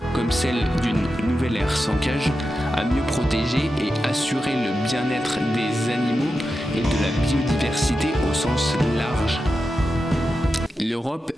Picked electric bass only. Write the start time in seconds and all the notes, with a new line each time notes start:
Already playing: E1
0.29 E2
0.61 E1
0.94 E1
1.27 E2
1.60 D2
1.93 D2
2.26 D2
2.58 D2
2.91 D2
3.24 D2
3.57 D2
3.90 A2
6.84 D2
7.17 D2
7.48 D2
7.82 D2
8.15 D2
8.47 D2
8.80 D2
9.13 D#2
9.46 E1
9.78 E1
10.11 E1
10.44 E1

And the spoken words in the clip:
comme celle d'une nouvelle ère sans cage, à mieux protéger et assurer le bien-être des animaux et de la biodiversité au sens large. L'Europe